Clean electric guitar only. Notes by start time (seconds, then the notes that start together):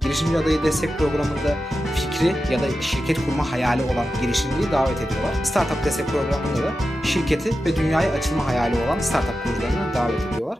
0.04 G4 D5
0.40 F#4 D5
0.87 A4 F#5
0.98 G4 E5
1.36 B4 G5
1.85 A4 F#5
2.34 F#4 D5
2.71 E4 C5
3.91 B4 G5
4.63 G4 E5
5.11 B4 G5
5.61 A4 F#5
6.08 G4 E5
6.58 F#4 D5
6.82 E4 C5
7.78 G4 D5
8.15 F#4 D5
8.63 A4 F#5
8.75 G4 E5
9.11 B4 G5
9.60 A4 F#5
10.08 F#4 D5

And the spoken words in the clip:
Girişimci adayı destek programında fikri ya da şirket kurma hayali olan girişimciyi davet ediyorlar. Startup destek programında da şirketi ve dünyaya açılma hayali olan startup kurucularını davet ediyorlar.